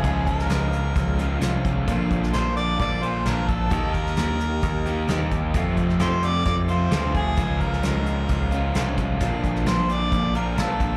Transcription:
Already playing: G#4
0.04 C#2 C#3 F3 G#3 C#4 F4, kick, closed hi-hat
0.26 A#4, kick, closed hi-hat
0.39 snare
0.49 C#2 F3 G#3 C#4 F4, snare, closed hi-hat
0.72 G#3 C#4 F4, closed hi-hat
0.95 C#2 F3 G#3 C#4 F4, kick, closed hi-hat
1.19 C#3 F3 G#3 C#4 F4, closed hi-hat
1.40 C2 C#3 F3 G#3 C#4, snare, closed hi-hat
1.45 F4
1.65 kick, closed hi-hat
1.88 A#1 A#2 D3 F3 A#3 D4 F4, kick, closed hi-hat
2.11 kick, closed hi-hat
2.23 snare
2.33 A#1 F3 A#3 D4 F4 C5, snare, closed hi-hat
2.56 A#3 D4 F4 D5, closed hi-hat
2.79 A#1 F3 A#3 D4 F4 D5, kick, closed hi-hat
3.02 A#2 D3 A#3 D4 F4 C5, closed hi-hat
3.25 A#1 A#2 D3 F3 A#3 D4 F4 A#4, snare, closed hi-hat
3.48 A4, kick, closed hi-hat
3.70 D#2 D#3 A#3 D#4 G4, kick, closed hi-hat
3.93 A#4, kick, closed hi-hat
4.06 snare
4.16 D#2 D#3 A#3 D#4 G4, snare, closed hi-hat
4.40 A#3 D#4 G4, closed hi-hat
4.62 D#2 D#3 A#3 D#4 G4, kick, closed hi-hat
4.86 D#3 A#3 D#4 G4, closed hi-hat
5.08 D#2 D#3 A#3 D#4 G4, snare, closed hi-hat
5.31 kick, closed hi-hat
5.54 F2 C3 F3 A3 C4 F4, kick, closed hi-hat
5.77 kick, closed hi-hat
5.89 snare
5.99 F2 F3 A3 C4 F4 C5, snare, closed hi-hat
6.23 F3 A3 C4 F4 D5, closed hi-hat
6.45 F2 F3 A3 C4 F4 D5, kick, closed hi-hat
6.68 F2 C3 F3 A3 C4 F4 C5, closed hi-hat
6.91 D2 F2 C3 F3 A3 C4 F4, snare, closed hi-hat
7.15 G#4, kick, closed hi-hat
7.37 C#2 C#3 F3 G#3 C#4 F4, kick, closed hi-hat
7.60 A#4, kick, closed hi-hat
7.73 snare
7.82 C#2 F3 G#3 C#4 F4, snare, closed hi-hat
8.06 G#3 C#4 F4, closed hi-hat
8.29 C#2 F3 G#3 C#4 F4, kick, closed hi-hat
8.51 C#3 F3 G#3 C#4 F4, closed hi-hat
8.74 C2 C#3 F3 G#3 C#4 F4, snare, closed hi-hat
8.97 kick, closed hi-hat
9.20 A#1 A#2 D3 F3 A#3 D4 F4, kick, closed hi-hat
9.44 kick, closed hi-hat
9.56 snare
9.66 A#1 F3 A#3 D4 F4 C5, snare, closed hi-hat
9.89 A#3 D4 F4 D5, closed hi-hat
10.12 A#1 F3 A#3 D4 F4, kick, closed hi-hat
10.34 A#2 D3 A#3 D4 F4 A#4, closed hi-hat
10.56 A#1 A#2 D3 F3 A#3 D4 F4 A4, snare, closed hi-hat
10.80 kick, closed hi-hat

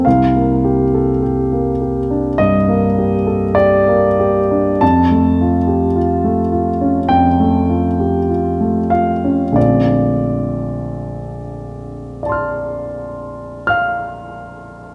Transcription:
0.05 C2 F5
0.36 A#3
0.65 G4
0.94 A4
1.23 G4
1.52 A#3
1.81 G4
2.10 D4
2.38 G2 D#5
2.68 A#3
2.98 G4
3.27 A4
3.55 G4 D5
3.88 A#3
4.19 G4
4.51 D4
4.81 F2 A5
5.11 A3
5.41 F4
5.67 G4
5.96 F4
6.24 A3
6.52 F4
6.81 C#4
7.09 F2 G5
7.40 A3
7.69 F4
8.00 G4
8.29 F4
8.61 A3
8.90 F4 F5
9.24 C#4
9.52 A#1 D3 A3 C4 D5
9.56 F4
12.23 D5 A5
12.29 C6 F6
13.67 F5 F6

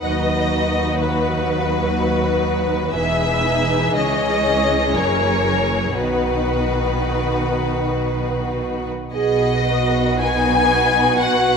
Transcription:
Already playing: D#4 B4
0.03 D#2 F#3 F#4 D#5
0.99 B4
2.96 E1 E2 E3 D#4 G#4 B4 E5
3.96 C#2 C#4 C#5 D#5
4.94 F#1 F#2 A#4 C#5
5.97 B1 B2 D#3 D#4 F#4 B4
9.13 B1 B2 F#4 G#4 B4 D#5
9.66 F#4
10.20 D#4 G#5
11.17 F#4 F#5

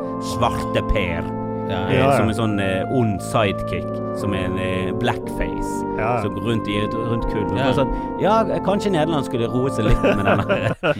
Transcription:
Already playing: F3 A3 C4
0.03 A1 C5
1.06 A4
2.18 F5
3.19 A1 D5
3.69 F#3 A3 C4
4.20 A1 C5
4.70 F#3 A3 C4
5.20 G1 G3 A#3 D4 A#4
5.69 G3 A#3 D4
6.19 G1 C5
6.69 E3 A#3 C4
7.20 G1 A#4
7.69 E3 A#3 C4
8.21 F1 F3 A3 C4 A4
8.76 F3 A3 C4
9.33 A1 F3 A3 C4 D5
10.39 F3 A3 C4 C5

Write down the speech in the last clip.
svarte svarteper. Ja, Eh, Ja, ja. Som en sånn eh, ond sidekick. Som en eh, blackface. Ja, ja. Som går rundt i et rundt kull. Og Ja. bare sånn, ja, kanskje Nederland skulle roe seg litt med den der